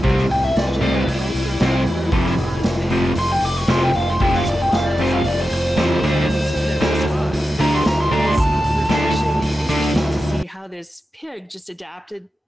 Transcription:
<<
  \new Staff \with { instrumentName = "Lead electric guitar" } { \time 4/4 \key d \dorian \tempo 4 = 115 r8 g''16 e''16 d''16 b'16 d''16 b'16 e'2~ | e'4 r4 c'''16 g''16 d'''16 cis'''16 c'''16 g''16 f''16 c'''16 | g''16 f''16 d''16 g''16 f''16 d''16 c''16 f''16 d''16 c''16 c''4.~ | c''4. r4 bes''16 c'''16 bes''16 c'''16 bes''16 c'''16 |
a''2 r2 | }
  \new Staff \with { instrumentName = "Overdriven electric guitar" } { \clef bass \time 4/4 \key d \dorian <c g c'>8 r4 <c g c'>8 r4 <c g c'>8 r8 | <f, c f>8 r4 <f, c f>8 r4 <f, c f>8 r8 | <f, c f>8 r4 <f, c f>8 r4 <f, c f>8 <d a d'>8 | r4 <d a d'>8 r4 <d a d'>8 r8 <d a d'>8 |
r4 <d a d'>8 r4 <d a d'>8 r4 | }
  \new Staff \with { instrumentName = "Fingered electric bass" } { \clef bass \time 4/4 \key d \dorian c,8 c,8 c,4 c,8 c,8 c,8 e,8 | f,,8 f,,8 f,,4 f,,8 f,,8 f,,8 f,,8 | f,,8 f,,8 f,,4 f,,8 f,,8 e,8 d,8 | d,8 d,8 d,4 d,8 d,8 d,8 d,8 |
d,8 d,8 d,4 d,8 d,8 d,8 d,8 | }
  \new DrumStaff \with { instrumentName = "Drums" } \drummode { \time 4/4 <hho bd>16 sn16 hho8 <hho sn>8 hho8 hho8 hho8 <hho sn>8 hho8 | <hho bd>16 sn16 hho8 <hho sn>8 hho8 hho8 hho8 <hho sn>8 hho8 | <hho bd>16 sn16 hho8 <hho sn>8 hho8 hho8 hho8 <hho sn>8 hho8 | hho8 hho8 <hho sn>8 hho8 hho8 hho8 <hho sn>8 hho8 |
<hho bd>8 hho8 <hho sn>8 hho8 hho8 hho8 <hho sn>8 hho8 | }
>>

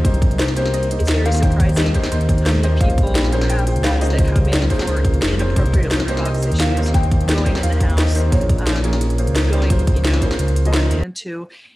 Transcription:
<<
  \new Staff \with { instrumentName = "Synth pluck" } { \time 4/4 \key c \phrygian \tempo 4 = 174 r4 c''4 ees''4. f''8 | g''4 ees''4 c''4. ees''8 | f''2 g''4 f''8 ees''8~ | ees''4. r2 r8 |
r4 c''4 ees''4 f''4 | g''2 f''4 ees''4 | des''2. r4 | r1 | }
  \new Staff \with { instrumentName = "Felt piano" } { \time 4/4 \key c \phrygian <bes c' ees' g' c''>4. <bes c' ees' g' c''>4 <bes c' ees' g' c''>4 <bes c' ees' g' c''>8 | <bes c' ees' g' c''>4. <bes c' ees' g' c''>4 <bes c' ees' g' c''>4 <bes c' ees' g' c''>8 | <bes des' f' aes' c''>4. <bes des' f' aes' c''>4 <bes des' f' aes' c''>4 <bes des' f' aes' c''>8 | <bes des' f' aes' c''>4. <bes des' f' aes' c''>4 <bes des' f' aes' c''>4 <bes des' f' aes' c''>8 |
<bes c' ees' g' c''>4. <bes c' ees' g' c''>4 <bes c' ees' g' c''>4 <bes c' ees' g' c''>8 | <bes c' ees' g' c''>4. <bes c' ees' g' c''>4 <bes c' ees' g' c''>4 <bes c' ees' g' c''>8 | <bes des' f' aes' des''>4. <bes des' f' aes' des''>4 <bes des' f' aes' c''>4 <bes des' f' aes' c''>8 | <bes des' f' aes' c''>4. <bes des' f' aes' c''>4 r16 <bes des' f' aes' ees''>16 <bes des' f' aes' c''>16 r8. | }
  \new Staff \with { instrumentName = "Detuned saw bass" } { \clef bass \time 4/4 \key c \phrygian c,2~ c,8. ees,4~ ees,16~ | ees,4. r8 ees,2 | bes,,2~ bes,,8. des,4~ des,16~ | des,4. r8 des,4 f,,4 |
c,2~ c,8. ees,4~ ees,16~ | ees,4. r8 ees,2 | bes,,2~ bes,,8. des,4~ des,16~ | des,4. r8 des,4. ees,8 | }
  \new DrumStaff \with { instrumentName = "Drums" } \drummode { \time 4/4 <hh bd>16 hh16 <hh bd>16 hh16 <hh sn>16 sn16 hh16 sn16 hh16 hh16 hh16 hh16 <hh sn>8 hh16 sn16 | <hh bd>16 hh16 <hh bd>16 hh16 <hh sn>16 sn16 <hh bd>16 sn16 hh16 hh16 <hh bd>16 hh16 <hh sn>8 hh8 | <hh bd>16 hh16 <hh bd>16 hh16 <hh sn>16 sn16 hh16 sn16 hh16 hh16 hh16 hh16 <hh sn>8 hh16 sn16 | <hh bd>16 hh16 <hh bd>16 hh16 <hh sn>16 sn16 <hh bd>16 sn16 hh16 hh16 <hh bd>16 hh16 <hh sn>8 hh8 |
<hh bd>16 hh16 <hh bd>16 hh16 <hh sn>16 sn16 hh16 sn16 hh16 hh16 hh16 hh16 <hh sn>8 hh16 sn16 | <hh bd>16 hh16 <hh bd>16 hh16 <hh sn>16 sn16 <hh bd>16 sn16 hh16 hh16 <hh bd>16 hh16 <hh sn>8 hh8 | <hh bd>16 hh16 <hh bd>16 hh16 <hh sn>16 sn16 hh16 sn16 hh16 hh16 hh16 hh16 <hh sn>8 hh16 sn16 | <hh bd>16 hh16 <hh bd>16 hh16 <hh sn>16 sn16 <hh bd>16 sn16 hh16 hh16 hh16 hh16 <hh sn>8 hh8 | }
>>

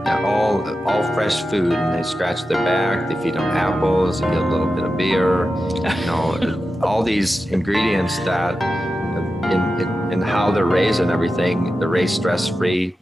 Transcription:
<<
  \new Staff \with { instrumentName = "Church bells" } { \time 3/4 \key bes \major \tempo 4 = 72 << { g''4 f''4 ees''4 | f''4 ees''4 c''4 | bes'2 r4 | a''4 g''4 f''4 |
ees''8 c''2~ c''8 | } \\ { r2. | r2. | r2. | f'2. |
f'2. | } >> }
  \new Staff \with { instrumentName = "Church bells" } { \time 3/4 \key bes \major bes4 ees'2 | <bes d' bes'>4 <ees ees' c''>4 <f ees' a'>4 | bes4 d'2 | d'8 bes8 g8 f8 a8 bes8 |
c'8 bes8 g8 a8 g8 a8 | }
>>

